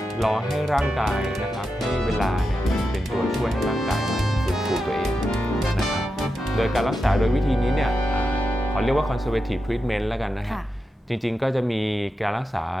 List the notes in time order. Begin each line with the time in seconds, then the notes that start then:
Already playing: G#2 F#3 C4 D#4 G#4
0.10 ride
0.20 G2 F#3 B3 A4, ride
0.24 D4
0.41 G3 D4 F#4 B4
0.49 F#2, hi-hat pedal, ride
0.68 ride
0.77 D2 B3 F#4 G4 D5, ride
0.98 C4 F#4 A4 E5
1.05 C2 G3 A3 B3 D4 F#4 G4 B4 D5 F#5, hi-hat pedal, ride
1.10 B3 D5
1.24 ride
1.35 B1 A3 D4 F4 B4, ride
1.52 snare
1.56 F3 A3 C4 G4
1.63 A1 F3 B3 A4, hi-hat pedal, ride
1.67 D4
1.80 B2 D3 G#3 G#4 B4 D5 E5, snare, ride
1.84 E3 B3 D4 G#4
1.92 E1
2.09 G#4 B4 D5 E5, high tom
2.19 G#1 F#3 G#3 B3 D4 E4, snare, hi-hat pedal
2.23 B2 D3 G#3 B3 D4 G#4
2.38 kick, crash
2.49 A1 C3 E3 G3 C4 G4
2.53 B3
2.65 C3 E3 G3 A3 B3 C4 E4, kick, crash
2.69 G3 A3 C4 E4 A4
2.77 B1, hi-hat pedal
2.94 ride
3.05 A#1 D3 F3 A#3, ride
3.09 G#3 D4 F4 A#4
3.22 F3 G#3 C4 D4 G4, muted upright bass stroke
3.33 C2, snare, hi-hat pedal, ride
3.51 G3 A3 C4 D4 G4 C5, muted upright bass stroke, kick, ride
3.61 D2 E3 A3 C4 D4 G4, ride
3.90 A2, hi-hat pedal, ride
4.07 G#3 A#3 C4 D#4 F4, ride
4.19 G#2, ride
4.36 kick
4.48 F#2 C3 D#3 F#3 G#3 C4 D#4 G#4, hi-hat pedal, ride
4.65 snare, ride
4.75 E2 C3 E3 G3, ride
4.79 B3 C4 G4
4.93 muted upright bass stroke
5.04 A1, hi-hat pedal, ride
5.21 D3 F3 G#3 A#3 C4 D4 F4 G4, ride
5.25 G#3 F4 A#4
5.33 A#1, ride
5.50 G#3 C4 D4 F4 G4
5.61 G#1 F3 G#3 C4 D4 F4 C5, hi-hat pedal, ride
5.77 G3 A3 C4 D4 G4 A4 D5, snare, ride
5.89 G1
6.07 muted upright bass stroke
6.17 F#1 G3 A3 C4 D4 G4 A4 D5, hi-hat pedal, ride
6.34 D#3 F#3 A#3 C4 D#4 F#4 C5, muted upright bass stroke, ride
6.45 G#1, ride
6.74 A#1 G#3 A#3 C4 D#4 F#4, snare, hi-hat pedal
6.91 G2, muted upright bass stroke, snare
6.97 D3
7.01 G1 G2 D3 F#3 A3 B3 D4 B4 F#5 G5, kick, crash
7.10 B3
7.16 F#3
7.20 cymbal swell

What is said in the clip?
รอให้ร่างกายนะครับให้เวลาเนี่ยมันเป็นตัวช่วยให้ร่างกายมันฟื้นฟูตัวเองอ๋อนะครับค่ะโดยการรักษาโดยวิธีนี้เนี่ยอา ขอเรียกว่า conservative treatment แล้วกันนะฮะค่ะ จริงๆก็จะมีการรักษา